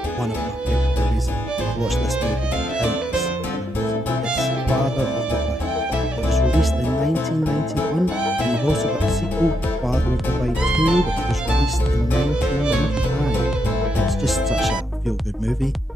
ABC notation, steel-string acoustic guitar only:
X:1
M:4/4
L:1/8
Q:"Swing" 1/4=194
K:Am
V:1 name="Steel-string acoustic guitar"
[E,B,D^G] z [E,B,DG] z [E,B,DG] z [E,B,DG] z | [E,B,D^G] z [E,B,DG] z [E,B,DG] z [E,B,DG] z | [D,F,CDA] z [D,F,CDA] z [D,F,CDA] z [D,F,CDA] z | [E,G,CEA] z [E,G,CEA] z [E,G,CEA] z [E,G,CEA] z |
[E,G,CEA] z [E,G,CEA] z [E,G,CEA] z [E,G,CEA] z | [E,G,CEA] z [E,G,CEA] z [E,G,CEA] z [E,G,CEA] z | [E,G,CEA] z [E,G,CEA] z [E,G,CEA] z [E,G,CEA] z | [E,G,CEA] z [E,G,CEA] z [E,G,CEA] z [E,G,CEA] z |
[D,F,CDA] z [D,F,CDA] z [D,F,CDA] z [D,F,CDA] z | [D,F,CDA] z [D,F,CDA] z [D,F,CDA] z [D,F,CDA] z | [D,F,CDA] z [D,F,CDA] z [D,F,CDA] z [D,F,CDA] z | [E,G,CEA] z [E,G,CEA] z [E,G,CEA] z [E,G,CEA] z |]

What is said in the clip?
one of my favourite movies. I've watched this movie countless of times. It's Father of the Bride. It was released in 1991, and you've also got the sequel, Father of the Bride 2, which was released in 1995. It's just such a feel good movie,